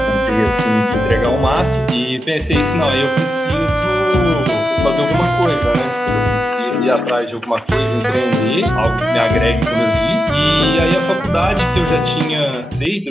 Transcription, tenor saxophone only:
Already playing: C4
0.30 B3
0.94 C4
1.27 A3
2.55 B3
2.88 C4
3.53 D4
4.49 E4
5.14 F4
5.46 D4
5.78 B3
7.71 A3
8.04 C4
8.62 F4
8.69 F#4
9.01 E4
9.66 E4
10.30 D4
10.63 C4
11.20 C#4
11.27 D4
11.59 B3

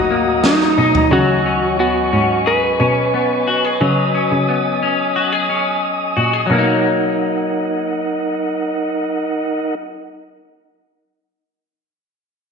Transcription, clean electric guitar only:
Already playing: F#3 D#4
0.10 A#3
0.44 F#3
0.78 D#4
1.12 F#3
1.46 C#4
1.79 B3
2.13 C#4
2.46 G#4
2.80 C#4
3.14 B3
3.47 F#4
3.64 G#4
3.81 F#3
4.15 C#4
4.49 B3
4.83 C#4
5.16 F#4
5.33 G#4
5.49 C#4
6.17 F#4
6.33 G#4
6.46 F#3
6.53 A#3
6.58 D#4

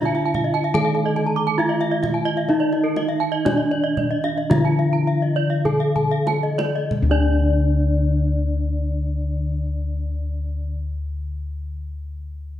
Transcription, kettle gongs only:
Already playing: D4
0.74 D#3
1.59 D#4
2.49 D#4
3.46 D#4
4.51 D3
5.65 D#4
7.02 D2

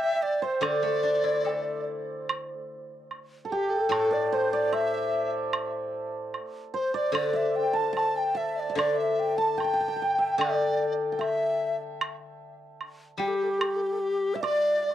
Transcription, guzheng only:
0.61 D3
0.83 A3
1.03 D4
1.24 E4
1.45 A4
3.89 A2
7.12 D3
8.75 D3
10.38 D3
13.18 G3

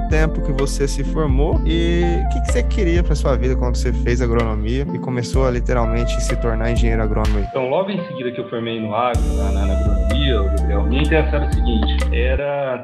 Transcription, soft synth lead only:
0.10 D5
0.34 C5
2.02 G5
2.25 F5
2.49 D5
2.97 C5
5.35 D5
5.83 E5
6.78 F5
7.73 D5
7.97 C5
8.21 D5
8.68 E5
9.09 C#5
9.16 D5
9.63 E5
10.59 G5

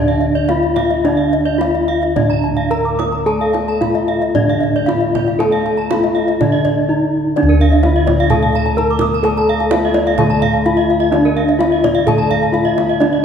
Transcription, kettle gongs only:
Already playing: D2 D4
0.50 D#4
1.05 D4
1.61 D#4
2.16 A2
2.70 D#4
3.26 A4
3.81 D#4
4.35 A2
4.88 D#4
5.40 A4
5.91 D#4
6.41 D3
6.90 D#4
7.38 D4
7.43 D2
7.85 D#4
8.78 D#4
9.25 A4
9.73 D#4
10.18 D3
10.66 D#4
11.13 D4
12.08 D3
12.55 D#4
13.01 D4

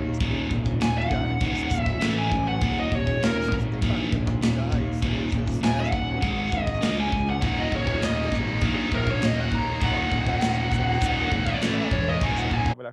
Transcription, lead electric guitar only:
0.82 G#5
0.98 F#5
1.81 E5
2.19 G#5
2.48 F#5
2.80 D#5
2.95 C#5
3.24 A#4
5.64 G#5
5.80 F#5
6.62 D#5
7.00 G#5
7.30 F#5
7.60 D#5
7.76 C#5
8.04 D#5
8.95 A#4
9.11 C#5
9.25 D#5
9.40 F#5
9.55 A#5
9.84 F#5
11.93 C#5
12.08 D#5
12.23 G#5
12.38 F#5
12.53 G#5

